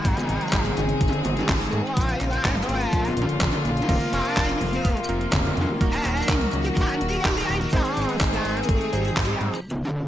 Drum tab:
CC |----------------|----------------|x---------------|----------------|
HH |xxxxxxxxxxxxxxx-|xxxxxxxxxxxxxxxx|xxxxxxxxxxxxxxx-|xxxxxxxxxxxxxxxx|
CP |----x-------x---|--x-x-------x---|----x-------x---|--x-x-------x---|
BD |o---o---o---o---|o---o---o---o---|o---o---o---o---|o---o---o---o---|

CC |----------------|
HH |xxxxxxxxxxxxxxx-|
CP |----x-------x---|
BD |o---o---o---o---|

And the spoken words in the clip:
薛元帅，他一听，哎，一看这个脸上三位将，